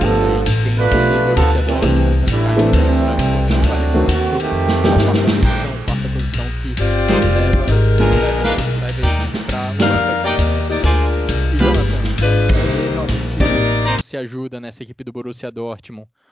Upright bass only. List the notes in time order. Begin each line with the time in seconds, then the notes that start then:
0.01 G1
0.46 A1
0.91 B1
1.36 D2
1.82 C2
2.27 A1
2.73 D2
3.18 C2
3.62 D2
4.08 D#2
4.52 F2
4.96 G2
5.43 A#1
5.88 C2
6.33 A#1
6.77 G1
7.22 F1
7.67 G#1
8.12 A#1
8.58 B1
9.03 D#2
9.34 muted upright bass stroke
9.48 G2
9.94 F2
10.38 D#2
10.83 D2
11.29 C2
11.74 G1
12.19 G#1
12.64 C2
13.09 A#1
13.54 A1